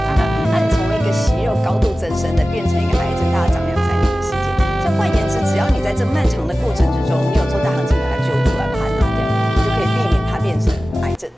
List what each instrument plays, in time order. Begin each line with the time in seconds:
Already playing: french horn section C3 B4 D5 E5, tine electric piano D3 G3 C4 E4 B4, tenor saxophone G4
0.04 closed hi-hat
0.15 fingered electric bass A1, tine electric piano C3 E3 G3 A3 E4, string section E4 E5, tenor saxophone G4, french horn section A4, kick, closed hi-hat
0.45 fingered electric bass A2, tenor saxophone E4, open hi-hat
0.59 closed hi-hat
0.71 fingered electric bass A1, kick, snare, closed hi-hat
1.00 fingered electric bass A2, tenor saxophone D4, open hi-hat
1.14 closed hi-hat
1.27 fingered electric bass A1, tenor saxophone C4, kick, closed hi-hat
1.55 fingered electric bass A2, open hi-hat
1.70 fingered electric bass A2, closed hi-hat
1.82 fingered electric bass E1, kick, snare, closed hi-hat
2.08 fingered electric bass F1, tine electric piano C3 F3 G#3 F4, string section F4 F5, french horn section G#4 C5, open hi-hat
2.25 closed hi-hat
2.37 kick, closed hi-hat
2.65 fingered electric bass F2, open hi-hat
2.80 closed hi-hat
2.92 fingered electric bass F1, tenor saxophone C4, kick, snare, closed hi-hat
3.20 fingered electric bass F2, open hi-hat
3.35 closed hi-hat
3.48 fingered electric bass F1, tenor saxophone E4, kick, closed hi-hat
3.75 fingered electric bass F2, tenor saxophone G#4, open hi-hat
3.90 fingered electric bass F2, closed hi-hat
4.03 fingered electric bass F1, kick, snare, closed hi-hat
4.31 fingered electric bass F#1, tenor saxophone G4, open hi-hat
4.46 closed hi-hat
4.57 fingered electric bass G1, tine electric piano D3 F3 G3 C4 G4, string section G4 G5, tenor saxophone G4, french horn section D5, kick, closed hi-hat
4.86 fingered electric bass G2, tenor saxophone E4, open hi-hat
5.01 closed hi-hat
5.13 fingered electric bass G1, kick, snare, closed hi-hat
5.41 fingered electric bass G2, tenor saxophone D4, open hi-hat
5.56 closed hi-hat
5.69 fingered electric bass G1, tenor saxophone C4, kick, closed hi-hat
5.96 fingered electric bass G2, open hi-hat
6.12 fingered electric bass G2, snare, closed hi-hat
6.24 fingered electric bass A#1, kick, snare, closed hi-hat
6.31 string section A3 A4
6.38 string section B3 B4
6.45 string section C4 C5
6.52 fingered electric bass B1, string section D4 D5, open hi-hat
6.59 string section E4 E5
6.66 string section F4 F5, closed hi-hat
6.72 string section G4 G5
6.79 fingered electric bass C2, tine electric piano C3 E3 G3 B3 C#4, string section A4 A5, french horn section B4 E5, kick, closed hi-hat
6.88 tine electric piano D4
7.08 fingered electric bass C3, open hi-hat
7.22 closed hi-hat
7.34 fingered electric bass C2, tenor saxophone D4, kick, snare, closed hi-hat
7.62 fingered electric bass C3, open hi-hat
7.77 closed hi-hat
7.90 fingered electric bass C2, tenor saxophone B4, kick, closed hi-hat
8.18 fingered electric bass C3, open hi-hat
8.33 fingered electric bass C3, closed hi-hat
8.44 fingered electric bass G1, tine electric piano C3 E3 G3 B3 D4, kick, snare, closed hi-hat
8.74 fingered electric bass G#1, tenor saxophone A4, open hi-hat
8.89 closed hi-hat
8.99 fingered electric bass A1, tine electric piano C3 E3 G3 A3 E4, french horn section G4 A4, string section G4 G5, tenor saxophone G4, kick, closed hi-hat
9.29 fingered electric bass A2, open hi-hat
9.43 closed hi-hat
9.56 fingered electric bass A1, kick, snare, closed hi-hat
9.84 fingered electric bass A2, open hi-hat
9.99 closed hi-hat
10.11 fingered electric bass A1, kick, closed hi-hat
10.39 fingered electric bass A2, open hi-hat
10.54 fingered electric bass A2, closed hi-hat
10.67 fingered electric bass E1, kick, snare, closed hi-hat
10.92 fingered electric bass F1, tine electric piano C3 F3 G#3 F4, string section F4 F5, french horn section F4 G#4 F5, open hi-hat
11.10 closed hi-hat